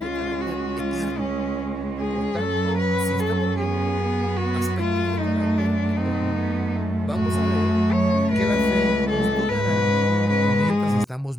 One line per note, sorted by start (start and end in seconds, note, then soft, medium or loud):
0.01 2.37 C#2 soft
0.01 2.42 G#3 soft
0.01 1.21 C#4 soft
0.01 0.42 F4 medium
0.41 0.81 F#4 soft
0.79 1.20 F4 soft
1.19 1.60 C#4 soft
1.19 2.39 C#4 soft
1.99 2.39 G#4 soft
2.37 3.60 F#3 soft
2.37 4.01 C#4 soft
2.37 2.77 A4 medium
2.42 7.11 F#2 soft
2.78 3.21 B4 medium
3.20 3.59 A4 soft
3.59 4.81 B3 soft
3.59 4.38 G#4 medium
3.99 4.80 B3 soft
4.37 4.78 F#4 medium
4.79 5.97 A3 soft
4.79 5.99 A3 soft
4.79 5.20 F4 medium
5.19 5.60 D#4 medium
5.58 5.98 D4 soft
5.96 7.13 A3 soft
5.96 6.36 C4 soft
5.96 6.75 D#4 medium
6.37 6.77 B3 soft
6.75 9.53 A3 medium
7.13 8.13 F#2 medium
7.13 7.36 A2 soft
7.13 7.94 F#4 medium
7.34 7.54 C#3 soft
7.53 7.75 F#3 soft
7.74 7.93 A3 soft
7.92 8.14 F#3 soft
7.92 8.31 C#5 medium
8.12 8.34 C#3 soft
8.32 9.31 C#2 medium
8.32 8.53 A2 soft
8.32 9.09 B4 medium
8.52 8.72 C#3 soft
8.71 8.94 F#3 soft
8.92 9.12 A3 soft
9.09 9.32 F#3 soft
9.09 9.51 A4 medium
9.31 9.50 C#3 soft
9.50 9.69 G#2 soft
9.50 10.49 G#2 medium
9.50 11.04 G#3 medium
9.50 10.29 B4 medium
9.67 9.91 B2 soft
9.90 10.10 C#3 soft
10.08 10.31 F3 soft
10.30 10.51 C#3 soft
10.30 10.71 B4 medium
10.50 10.72 B2 soft
10.69 11.04 G#2 medium
10.69 10.92 G#2 soft
10.69 11.04 G#4 medium
10.90 11.04 B2 soft